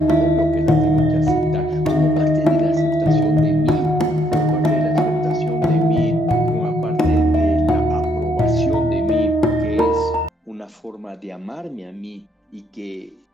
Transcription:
Already playing: D#2 D#3 D#4 D#5
0.08 E4 E5, kendang slap, kendang high
0.39 E5
0.54 kendang slap
0.68 D#3 D#4 D#5 F#5, kendang slap, kendang high, kendang low
0.84 kendang slap
0.98 D#5, kendang low
1.27 E4 F#4 F#5, kendang slap, kendang low
1.43 kendang slap
1.59 F#5
1.72 kendang slap
1.86 D#3 D#4 D#5 E5, kendang low
2.16 D#5, kendang slap
2.45 E4 E5, kendang slap, kendang high
2.77 E5
2.92 kendang slap
3.04 D#3 D#4 D#5 F#5, kendang slap, kendang low
3.22 kendang slap
3.37 D#5, kendang low
3.67 E4 F#4 F#5, kendang slap, kendang high, kendang low
3.85 kendang slap
4.00 F#5, kendang high
4.18 kendang slap
4.31 D#3 D#4 D#5 F#5, kendang high, kendang low
4.49 kendang slap
4.64 D#5 E5, kendang slap, kendang high
4.96 E4 F#4 F#5, kendang slap, kendang high
5.30 F#5, kendang slap
5.48 kendang slap
5.62 D#3 E3 E4 E5 F#5, kendang slap, kendang high, kendang low
5.81 kendang slap
5.95 D#5 E5, kendang low
6.29 E4 F#5, kendang slap, kendang low
6.33 F#4
6.48 kendang slap
6.65 F#5
6.83 kendang slap
6.99 D#4 D#5 F#5, kendang high
7.04 D#2
7.17 kendang slap
7.34 D#5 E5, kendang slap
7.69 E4 F#4 F#5, kendang high, kendang low
8.04 F#5, kendang slap
8.22 kendang slap
8.39 E4 D#5 E5, kendang slap, kendang low
8.57 kendang slap
8.73 E5 A#5, kendang low
9.08 D#4 E4 D#5, kendang slap
9.43 D#5, kendang slap, kendang high, kendang low
9.62 kendang slap
9.76 A#4 A#5 B5, kendang high
9.96 kendang slap
10.14 A#5, kendang slap

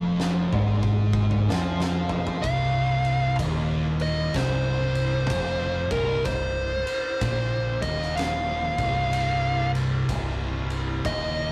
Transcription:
Already playing: F1 F2
0.20 snare
0.53 G#1 G#2, mid tom
0.83 kick
1.13 kick
1.31 mid tom
1.49 F2 F3, snare
1.80 snare
2.09 floor tom
2.27 floor tom
2.42 C1 C2 F5, kick, ride
3.05 ride
3.39 D#1 D#2, kick, ride
4.00 D#5, ride
4.34 C1 C2 C5, kick, snare, ride
4.95 ride
5.30 F1 F2, kick, ride
5.91 C1 C2 A#4, kick, ride
6.25 C1 C2 C5, kick, ride
6.87 ride
7.21 A#1 A#2, kick, ride
7.82 D#1 D#2 D#5, kick, ride
8.02 snare
8.16 F5, snare, ride
8.78 C1 C2, kick, ride
9.13 ride
9.75 ride
10.09 C1 C2, kick, ride
10.70 ride
11.05 D#1 D#2 D#5, kick, ride

